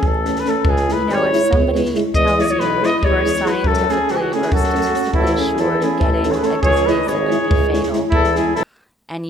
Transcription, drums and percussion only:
0.03 kick
0.25 snare
0.36 snare
0.45 snare
0.65 kick
0.76 snare
0.89 snare
1.09 snare
1.33 snare
1.53 kick
1.75 snare
1.85 snare
1.95 snare
2.14 kick
2.27 snare
2.39 snare
2.60 snare
2.83 snare
3.03 kick
3.26 snare
3.36 snare
3.46 snare
3.64 kick
3.77 snare
3.89 snare
4.08 snare
4.32 snare
4.42 snare
4.52 kick
4.64 snare
4.75 snare
4.85 snare
4.94 snare
5.04 snare
5.13 kick
5.26 snare
5.37 snare
5.57 snare
5.81 snare
6.01 kick
6.23 snare
6.32 snare
6.43 snare
6.63 kick
6.76 snare
6.87 snare
7.07 snare
7.31 snare
7.51 kick
7.74 snare
7.83 snare
7.93 snare
8.12 kick
8.24 snare
8.35 snare
8.56 snare

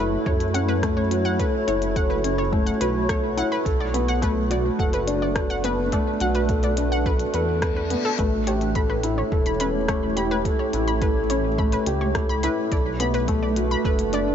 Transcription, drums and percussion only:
0.26 kick
0.40 closed hi-hat
0.55 closed hi-hat
0.83 kick, cross-stick, closed hi-hat
1.11 closed hi-hat
1.40 kick, closed hi-hat
1.68 closed hi-hat
1.82 closed hi-hat
1.96 kick, closed hi-hat
2.24 closed hi-hat
2.53 kick
2.67 closed hi-hat
2.81 closed hi-hat
3.09 kick, cross-stick, closed hi-hat
3.38 closed hi-hat
3.66 kick, closed hi-hat
3.94 closed hi-hat
4.08 closed hi-hat
4.22 kick, closed hi-hat
4.51 closed hi-hat
4.79 kick
4.93 closed hi-hat
5.08 closed hi-hat
5.36 kick, cross-stick, closed hi-hat
5.64 closed hi-hat
5.92 kick, closed hi-hat
6.20 closed hi-hat
6.35 closed hi-hat
6.49 kick, closed hi-hat
6.63 closed hi-hat
6.77 closed hi-hat
7.06 kick
7.19 closed hi-hat
7.34 closed hi-hat
7.62 kick, cross-stick, closed hi-hat
7.90 closed hi-hat
8.19 kick, closed hi-hat
8.47 closed hi-hat
8.61 closed hi-hat
8.75 kick, closed hi-hat
9.03 closed hi-hat
9.32 kick
9.46 closed hi-hat
9.60 closed hi-hat
9.88 kick, cross-stick, closed hi-hat
10.17 closed hi-hat
10.45 kick, closed hi-hat
10.73 closed hi-hat
10.88 closed hi-hat
11.02 kick, closed hi-hat
11.30 closed hi-hat
11.58 kick
11.72 closed hi-hat
11.86 closed hi-hat
12.15 kick, cross-stick, closed hi-hat
12.43 closed hi-hat
12.72 kick, closed hi-hat
13.00 closed hi-hat
13.14 closed hi-hat
13.28 kick, closed hi-hat
13.56 closed hi-hat
13.85 kick
13.99 closed hi-hat
14.13 closed hi-hat

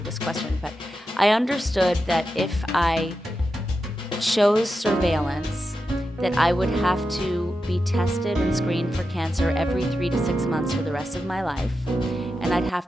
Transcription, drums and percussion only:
0.05 floor tom
0.20 snare, hi-hat pedal
0.35 snare
0.49 kick
0.65 snare
0.80 snare
0.93 snare
1.06 snare, hi-hat pedal
1.51 snare
1.65 kick
1.80 snare
1.94 kick, hi-hat pedal
2.10 snare
2.25 snare
2.38 high tom
2.53 kick
2.68 high tom
2.81 kick, hi-hat pedal
2.96 high tom
3.10 high tom
3.24 floor tom
3.39 kick
3.54 floor tom
3.68 kick, hi-hat pedal
3.83 floor tom
3.97 snare
4.11 snare
4.26 snare
4.41 snare
4.55 snare, hi-hat pedal
4.70 snare
4.85 snare
5.00 brush sweep, kick, snare, crash
5.43 kick, snare, hi-hat pedal
5.73 snare
5.88 brush sweep, kick, snare
6.32 kick, snare, hi-hat pedal
6.61 snare
6.75 brush sweep, kick, snare
7.18 kick, snare, hi-hat pedal
7.63 brush sweep, kick, snare
8.06 kick, snare, hi-hat pedal
8.35 kick, ride
8.49 brush sweep
8.93 kick, snare, hi-hat pedal
9.23 snare
9.38 brush sweep, kick, snare
9.67 kick
9.80 kick, snare, hi-hat pedal
10.11 snare
10.26 brush sweep, kick, snare
10.68 kick, snare, hi-hat pedal
10.98 snare
11.13 brush sweep, kick, snare
11.56 kick, snare, hi-hat pedal
11.86 snare
12.00 brush sweep, kick, snare
12.44 kick, snare, hi-hat pedal

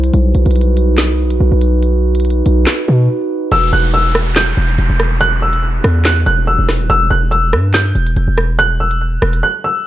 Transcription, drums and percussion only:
0.04 closed hi-hat
0.14 closed hi-hat
0.35 closed hi-hat
0.46 closed hi-hat
0.51 closed hi-hat
0.56 closed hi-hat
0.61 closed hi-hat
0.77 closed hi-hat
0.98 snare, clap, closed hi-hat
1.30 closed hi-hat
1.61 closed hi-hat
1.83 closed hi-hat
2.15 closed hi-hat
2.20 closed hi-hat
2.25 closed hi-hat
2.30 closed hi-hat
2.46 closed hi-hat
2.67 snare, clap, closed hi-hat
3.52 closed hi-hat, crash
3.94 closed hi-hat
4.15 cross-stick
4.36 snare, clap, closed hi-hat
4.57 closed hi-hat
4.69 closed hi-hat
4.79 closed hi-hat
5.00 cross-stick, closed hi-hat
5.21 closed hi-hat
5.53 closed hi-hat
5.84 cross-stick, closed hi-hat
6.05 snare, clap, closed hi-hat
6.26 closed hi-hat
6.69 cross-stick, snare, closed hi-hat
6.90 closed hi-hat
7.32 closed hi-hat
7.53 cross-stick
7.74 snare, clap, closed hi-hat
7.95 closed hi-hat
8.07 closed hi-hat
8.16 closed hi-hat
8.38 cross-stick, closed hi-hat
8.59 closed hi-hat
8.91 closed hi-hat
9.22 cross-stick, closed hi-hat
9.33 closed hi-hat

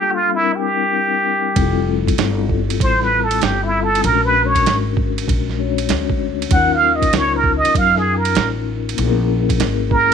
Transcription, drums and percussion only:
1.56 kick, ride
2.08 kick, ride
2.18 snare, hi-hat pedal, ride
2.49 kick
2.70 ride
2.80 kick, ride
3.02 snare
3.31 ride
3.42 snare, hi-hat pedal, ride
3.95 ride
4.04 ride
4.55 kick, ride
4.66 snare, hi-hat pedal, ride
4.97 kick
5.18 ride
5.28 kick, ride
5.49 snare
5.78 ride
5.89 snare, hi-hat pedal, ride
6.10 kick
6.42 ride
6.51 kick, ride
7.02 kick, ride
7.13 snare, hi-hat pedal, ride
7.44 kick
7.65 ride
7.75 kick, ride
7.96 snare
8.25 ride
8.35 snare, hi-hat pedal, ride
8.89 ride
8.98 ride
9.49 kick, ride
9.60 snare, hi-hat pedal, ride
9.91 kick

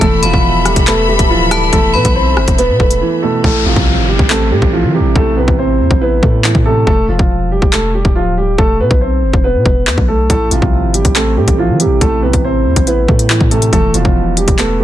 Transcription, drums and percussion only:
0.01 kick, closed hi-hat
0.23 closed hi-hat
0.33 kick
0.65 cross-stick, closed hi-hat
0.76 kick, closed hi-hat
0.87 clap, closed hi-hat
1.19 kick, closed hi-hat
1.51 cross-stick, closed hi-hat
1.73 kick, closed hi-hat
2.05 kick, closed hi-hat
2.37 cross-stick
2.48 kick, closed hi-hat
2.58 closed hi-hat
2.80 kick
2.91 closed hi-hat
3.44 kick
3.76 kick
4.19 kick
4.30 clap
4.62 kick
5.16 kick
5.48 kick
5.91 kick
6.23 kick
6.44 clap
6.55 kick
6.87 kick
7.19 kick
7.62 kick
7.73 clap
8.05 kick
8.58 kick
8.91 kick
9.33 kick
9.66 kick
9.87 clap
9.98 kick
10.30 kick, closed hi-hat
10.51 closed hi-hat
10.62 kick
10.94 closed hi-hat
11.05 kick, closed hi-hat
11.16 clap, closed hi-hat
11.48 kick, closed hi-hat
11.80 closed hi-hat
12.01 kick, closed hi-hat
12.33 kick, closed hi-hat
12.76 kick, closed hi-hat
12.87 closed hi-hat
13.08 kick
13.19 closed hi-hat
13.30 clap
13.41 kick
13.51 closed hi-hat
13.62 closed hi-hat
13.73 kick, closed hi-hat
13.94 closed hi-hat
14.05 kick
14.37 closed hi-hat
14.48 kick, closed hi-hat
14.58 clap, closed hi-hat

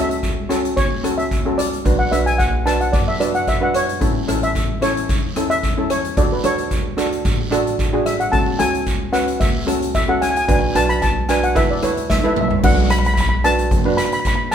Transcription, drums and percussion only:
0.11 closed hi-hat
0.23 kick, closed hi-hat, short guiro
0.50 cross-stick, closed hi-hat, short guiro
0.65 closed hi-hat
0.77 kick, closed hi-hat, short guiro, long guiro
1.04 cross-stick, closed hi-hat
1.19 closed hi-hat
1.31 kick, closed hi-hat, short guiro
1.59 cross-stick, closed hi-hat
1.73 closed hi-hat
1.85 kick, closed hi-hat, long guiro
2.13 cross-stick, closed hi-hat
2.27 closed hi-hat
2.40 kick, closed hi-hat, short guiro
2.67 cross-stick, closed hi-hat, short guiro
2.81 closed hi-hat
2.93 kick, closed hi-hat, short guiro, long guiro
3.21 cross-stick, closed hi-hat
3.35 closed hi-hat
3.47 kick, closed hi-hat, short guiro
3.74 cross-stick, closed hi-hat
3.89 closed hi-hat
4.01 kick, closed hi-hat, long guiro
4.29 cross-stick, closed hi-hat
4.43 closed hi-hat
4.55 kick, closed hi-hat, short guiro
4.82 cross-stick, closed hi-hat, short guiro
4.97 closed hi-hat
5.09 kick, closed hi-hat, short guiro, long guiro
5.36 cross-stick, closed hi-hat
5.51 closed hi-hat
5.63 kick, closed hi-hat, short guiro
5.90 cross-stick, closed hi-hat
6.05 closed hi-hat
6.17 kick, closed hi-hat, long guiro
6.44 cross-stick, closed hi-hat
6.58 closed hi-hat
6.71 kick, closed hi-hat, short guiro
6.98 cross-stick, closed hi-hat, short guiro
7.12 closed hi-hat
7.25 kick, closed hi-hat, short guiro, long guiro
7.52 cross-stick, closed hi-hat
7.67 closed hi-hat
7.79 kick, closed hi-hat, short guiro
8.06 cross-stick, closed hi-hat
8.20 closed hi-hat
8.33 kick, closed hi-hat, long guiro
8.59 cross-stick, closed hi-hat
8.74 closed hi-hat
8.86 kick, closed hi-hat, short guiro
9.14 cross-stick, closed hi-hat, short guiro
9.28 closed hi-hat
9.41 kick, closed hi-hat, short guiro, long guiro
9.68 cross-stick, closed hi-hat
9.82 closed hi-hat
9.94 kick, closed hi-hat, short guiro
10.22 cross-stick, closed hi-hat
10.36 closed hi-hat
10.48 kick, closed hi-hat, long guiro
10.75 cross-stick, closed hi-hat
10.90 closed hi-hat
11.02 kick, closed hi-hat, short guiro
11.29 cross-stick, closed hi-hat, short guiro
11.43 closed hi-hat
11.55 kick, closed hi-hat, short guiro, long guiro
11.83 cross-stick, closed hi-hat
11.97 closed hi-hat
12.10 kick, snare, short guiro
12.25 high tom
12.36 mid tom
12.51 floor tom
12.63 kick, crash, long guiro
12.90 cross-stick, closed hi-hat
13.05 closed hi-hat
13.17 kick, closed hi-hat, short guiro
13.45 cross-stick, closed hi-hat
13.59 closed hi-hat
13.71 kick, closed hi-hat, long guiro
13.98 cross-stick, closed hi-hat, short guiro
14.12 closed hi-hat
14.25 kick, closed hi-hat, short guiro
14.52 short guiro

